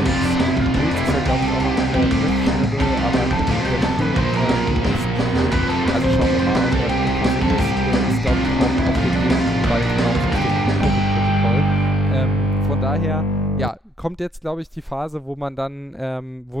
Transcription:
<<
  \new Staff \with { instrumentName = "Lead electric guitar" } { \time 4/4 \key f \lydian \tempo 4 = 176 << { f''8 d''8 e''8 f''8 d''8 e''8 f''8 g''8 | a''8 g''4 r2 r8 | a''8 f''8 g''8 a''8 f''8 g''8 a''8 b''8 | c'''8 bes''4 r2 r8 |
b''8 a''8 b''8 c'''4 c'''8 b''8 a''8 | g''8 g''4 a''8 g''4. r8 | f''8 d''4 e''16. e''32 f''8 d''8 e''16 f''8. | d''16 d''8. f''8 f''8 g''4 r8 g''8~ |
g''1~ | g''1 | } \\ { f'8 d'8 e'8 f'8 d'8 e'8 f'8 g'8 | a'8 g'4 r2 r8 | a'8 f'8 g'8 a'8 f'8 g'8 a'8 b'8 | c''8 bes'4 r2 r8 |
b'8 a'8 b'8 c''4 c''8 b'8 a'8 | g'8 g'4 a'8 g'4. r8 | f'8 d'4 e'8 f'8 d'8 e'16 f'8. | d'16 d'8. f'8 f'8 g'4 r4 |
r1 | r1 | } >> }
  \new Staff \with { instrumentName = "Overdriven electric guitar" } { \clef bass \time 4/4 \key f \lydian <f, c f>2 <f, c f>4. <c g c'>8~ | <c g c'>4. <c g c'>2 r8 | <f, c f>2 <f, c f>2 | <bes, f bes>2 <bes, f bes>2 |
<f, c f>2 <f, c f>4. <c g c'>8~ | <c g c'>4. <c g c'>2 r8 | <f, c f>2 <f, c f>2 | <bes, f bes>2 <g, d g>4. <g, d g>8~ |
<g, d g>1~ | <g, d g>1 | }
  \new Staff \with { instrumentName = "Picked electric bass" } { \clef bass \time 4/4 \key f \lydian f,,8 f,,8 f,,8 a,,8 d,8 f,,8 d,8 c,8 | c,8 c,8 c,8 f,8 a,8 c,8 c,8 a,,8 | c,8 c,8 c,8 f,8 a,8 c,8 c,8 a,,8 | bes,,8 bes,,8 bes,,8 d,8 g,8 bes,,8 bes,,8 e,,8 |
f,,8 f,,8 f,,8 a,,8 d,8 f,,8 b,,8 c,8 | c,8 c,8 c,8 f,8 a,8 c,8 c,8 a,,8 | c,8 c,8 c,8 f,8 a,8 c,8 c,8 a,,8 | bes,,8 bes,,8 bes,,8 fis,,8 g,,8 g,,8 g,,8 g,,8~ |
g,,1~ | g,,1 | }
  \new DrumStaff \with { instrumentName = "Drums" } \drummode { \time 4/4 <cymc bd>8 cymc8 <cymc sn>8 <cymc bd>16 bd16 <cymc bd>8 cymc8 <cymc sn>8 <cymc bd>8 | cymc8 cymc8 <cymc sn>8 <cymc bd>16 bd16 <cymc bd>8 cymc8 <cymc sn>8 cymc8 | <cymc bd>8 cymc8 <cymc sn>8 <cymc bd>16 bd16 <cymc bd>8 cymc8 <cymc sn>8 cymc8 | <cymc bd>8 cymc8 <cymc sn>8 <cymc bd>16 bd16 <bd sn>4 sn8 sn8 |
<cymc bd>8 cymc8 <cymc sn>8 <cymc bd>16 bd16 <cymc bd>8 cymc8 <cymc sn>8 <cymc bd>8 | cymc8 cymc8 <cymc sn>8 <cymc bd>16 bd16 <cymc bd>8 cymc8 <cymc sn>8 cymc8 | <cymc bd>8 cymc8 <cymc sn>8 <cymc bd>16 bd16 <cymc bd>8 cymc8 <cymc sn>8 cymc8 | <cymc bd>8 cymc8 <cymc sn>8 <cymc bd>16 bd16 <cymc bd>8 cymc8 sn8 <cymc bd>8 |
r4 r4 r4 r4 | r4 r4 r4 r4 | }
>>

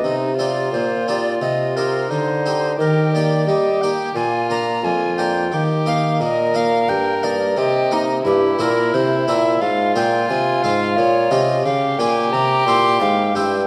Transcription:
<<
  \new Staff \with { instrumentName = "Recorder" } { \time 4/4 \key ees \major \tempo 4 = 88 ees''8 d''8 c''8 d''8 ees''8 bes'8 c''4 | bes'8 d''8 ees''8 g''8 aes''8 bes''8 aes''8 g''8~ | g''8 f''8 ees''8 f''8 g''8 d''8 ees''8 r8 | \key c \phrygian g'8 bes'8 c''8 e''8 f''8 g''8 aes''8 f''8 |
des''8 ees''8 f''8 aes''8 bes''8 c'''8 f''8 g''8 | }
  \new Staff \with { instrumentName = "Violin" } { \time 4/4 \key ees \major ees'8 f'2~ f'8 ees'4 | g'4 g'4 f'4 f'4 | g'4 bes'2 g'8 ees'8 | \key c \phrygian e'2 f'2~ |
f'4 g'2. | }
  \new Staff \with { instrumentName = "Harpsichord" } { \time 4/4 \key ees \major r8 <c' ees' g'>4 <c' ees' g'>8 r8 <c' ees' g'>4 <c' ees' g'>8 | r8 <bes ees' g'>4 <bes ees' g'>8 r8 <bes d' bes'>4 <bes d' bes'>8 | r8 <bes ees' bes'>4 <bes ees' bes'>8 r8 <bes ees' bes'>4 <bes ees' bes'>8 | \key c \phrygian r8 <c' e' bes'>4 <c' e' bes'>8 r8 <c' f' aes'>4 <c' f' aes'>8 |
r8 <des' f' g'>4 <des' f' g'>8 r8 <c' e' g'>4 <c' e' g'>8 | }
  \new Staff \with { instrumentName = "Harpsichord" } { \clef bass \time 4/4 \key ees \major c4 bes,4 c4 d4 | ees4 g8 r8 bes,4 f,4 | ees4 bes,4 g,4 c4 | \key c \phrygian g,8 bes,8 c8 bes,8 aes,8 bes,8 c8 aes,8 |
bes,8 c8 des8 bes,8 c8 bes,8 aes,8 g,8 | }
  \new Staff \with { instrumentName = "Bassoon" } { \clef bass \time 4/4 \key ees \major c4 bes,4 c4 d4 | ees4 g8 r8 bes,4 f,4 | ees4 bes,4 g,4 c4 | \key c \phrygian g,8 bes,8 c8 bes,8 aes,8 bes,8 c8 aes,8 |
bes,8 c8 des8 bes,8 c8 bes,8 aes,8 g,8 | }
>>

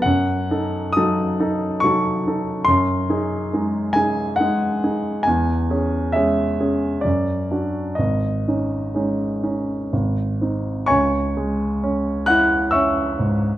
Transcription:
\new Staff \with { instrumentName = "Grand piano" } { \time 3/4 \key cis \minor \tempo 4 = 67 << { fis''4 dis'''4 cis'''4 | bis''4. gis''8 fis''4 | gis''4 e''4 d''4 | dis''2~ dis''8 r8 |
<cis'' gis'' cis'''>4. <fis'' fis'''>8 <e'' cis''' e'''>4 | } \\ { fis,8 <dis' a'>8 <fis dis' a'>8 <dis' a'>8 <fis dis' a'>8 <dis' a'>8 | fis,8 <dis' gis'>8 <gis dis' gis'>8 <dis' gis'>8 <gis dis' gis'>8 <dis' gis'>8 | e,8 <cis' gis'>8 <gis cis' gis'>8 <cis' gis'>8 fis,8 <d' fis'>8 | gis,,8 <cis' dis'>8 <gis cis' dis'>8 <cis' dis'>8 gis,,8 <bis dis'>8 |
cis,8 gis8 cis'8 e'8 cis'8 gis,8 | } >> }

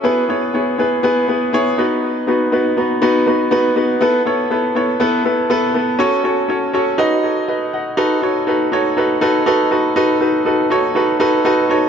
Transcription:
\new Staff \with { instrumentName = "Grand piano" } { \time 4/4 \key b \mixolydian \tempo 4 = 121 << { r1 | r1 | r1 | r2 r8 <a' cis''>8 <b' dis''>8 <dis'' fis''>8~ |
<dis'' fis''>8 r2. r8 | r1 | } \\ { <b e' gis' b'>8 <b e' gis' cis''>8 <b e' gis' cis''>8 <b e' gis' b'>8 <b e' gis' b'>8 <b e' gis' b'>8 <b e' gis' cis''>8 <b dis' fis' b'>8~ | <b dis' fis' b'>8 <b dis' fis' b'>8 <b dis' fis' b'>8 <b dis' fis' b'>8 <b dis' fis' b'>8 <b dis' fis' b'>8 <b dis' fis' b'>8 <b dis' fis' b'>8 | <b e' a' b'>8 <b e' a' cis''>8 <b e' a' b'>8 <b e' a' cis''>8 <b e' a' b'>8 <b e' a' b'>8 <b e' a' b'>8 <b e' a' b'>8 | <cis' fis' a' cis''>8 <cis' fis' a' cis''>8 <cis' fis' a' cis''>8 <cis' fis' a' cis''>8 <dis' fis' b' dis''>8 r4. |
<dis' fis' a' b'>8 <dis' fis' a' cis''>8 <dis' fis' a' b'>8 <dis' fis' a' cis''>8 <dis' fis' a' b'>8 <dis' fis' a' b'>8 <dis' fis' a' b'>8 <dis' fis' a' b'>8 | <dis' fis' a' b'>8 <dis' fis' a' b'>8 <dis' fis' a' b'>8 <dis' fis' a' cis''>8 <dis' fis' a' b'>8 <dis' fis' a' b'>8 <dis' fis' a' b'>8 <dis' fis' a' cis''>8 | } >> }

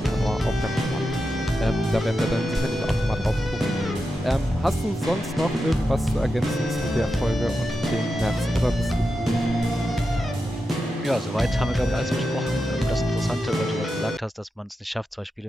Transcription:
<<
  \new Staff \with { instrumentName = "Lead electric guitar" } { \time 4/4 \key c \lydian \tempo 4 = 85 a'8 g'4 g'4~ g'16 a'16 b'8 b'8~ | b'4. r2 r8 | r4 c''4 d''8. d''16 e''8. d''16~ | d''8 f''2 r4. |
e''8 c''4. g'4 a'8 b'8 | }
  \new Staff \with { instrumentName = "Clean electric guitar" } { \clef bass \time 4/4 \key c \lydian c8 g8 c8 c'8 e'8 g8 c8 g8 | g,8 d8 d8 b8 d'8 g8 d8 g8 | d8 fis8 d8 a8 d'8 fis8 d8 bes,8 | bes,8 d8 d8 bes8 d'8 f8 d8 f8 |
c8 g8 c8 c'8 e'8 g8 c8 g8 | }
  \new Staff \with { instrumentName = "Fingered electric bass" } { \clef bass \time 4/4 \key c \lydian c,4 c8 c,8 r16 a,,8 r4 r16 | g,,4 g,8 g,,8 r16 e,,8 r4 r16 | d,4 d8 d,8 r16 c,8 r8. bes,,8~ | bes,,4 bes,8 bes,,8 r16 g,,8 r4 r16 |
c,4 c8 c,8 r16 a,,8 r4 r16 | }
  \new DrumStaff \with { instrumentName = "Drums" } \drummode { \time 4/4 <hh bd>8 <hh bd>16 sn16 <hh sn>8 hh8 <hh bd>8 hh8 <hh sn>8 hh8 | <hh bd>8 <hh bd>8 <hh sn>8 hh8 <hh bd>8 hh8 sn8 sn16 sn16 | <hh bd>8 <hh bd>8 <hh sn>8 hh8 <hh bd>8 hh8 <hh sn>8 hh8 | <hh bd>8 <hh bd>8 <hh sn>8 hh8 <hh bd>8 hh8 <hh sn>8 hh8 |
<hh bd>8 <hh bd>16 sn16 <hh sn>8 hh8 <hh bd>8 hh8 <hh sn>8 hh8 | }
>>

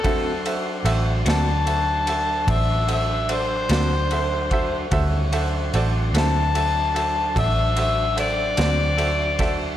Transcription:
<<
  \new Staff \with { instrumentName = "Harmonica" } { \time 12/8 \key d \dorian \tempo 4. = 49 a'8 r4 a''4. e''8 e''8 c''2 | r4. a''4. e''8 e''8 d''2 | }
  \new Staff \with { instrumentName = "Upright piano" } { \time 12/8 \key d \dorian <fis' a' c'' e''>8 <fis' a' c'' e''>8 <fis' a' c'' e''>8 <fis' a' c'' d''>8 <fis' a' c'' e''>8 <fis' a' c'' e''>8 <fis' a' c'' d''>8 <fis' a' c'' e''>8 <fis' a' c'' d''>8 <fis' a' c'' d''>8 <fis' a' c'' e''>8 <fis' a' c'' e''>8 | <fis' a' c'' e''>8 <fis' a' c'' e''>8 <fis' a' c'' d''>8 <fis' a' c'' e''>8 <fis' a' c'' e''>8 <fis' a' c'' e''>8 <fis' a' c'' d''>8 <fis' a' c'' e''>8 <fis' a' c'' e''>8 <fis' a' c'' d''>8 <fis' a' c'' e''>8 <fis' a' c'' e''>8 | }
  \new Staff \with { instrumentName = "Tonewheel organ" } { \time 12/8 \key d \dorian <fis d' c''>1. | <ees g cis'>8 <fis d' c''>1~ <fis d' c''>4. | }
  \new Staff \with { instrumentName = "Clean electric guitar" } { \time 12/8 \key d \dorian <d a c' fis'>8 r4 <d a c' fis'>8 r2 r8 <d a c' fis'>8 r4 | r4. <d a c' fis'>8 r2 r8 <d a c' fis'>8 r4 | }
  \new Staff \with { instrumentName = "Fingered electric bass" } { \clef bass \time 12/8 \key d \dorian d,4 a,,8 d,4. a,,4. d,4. | d,4 a,,8 d,4. a,,4. d,4. | }
  \new DrumStaff \with { instrumentName = "Drums" } \drummode { \time 12/8 <bd cymr>8 cymr8 cymr8 <cymr sn>8 cymr8 cymr8 <bd cymr>8 cymr8 cymr8 <cymr sn>8 cymr8 <bd cymr>8 | <bd cymr>8 cymr8 cymr8 <cymr sn>8 cymr8 cymr8 <bd cymr>8 cymr8 cymr8 <cymr sn>8 cymr8 <bd cymr sn>8 | }
>>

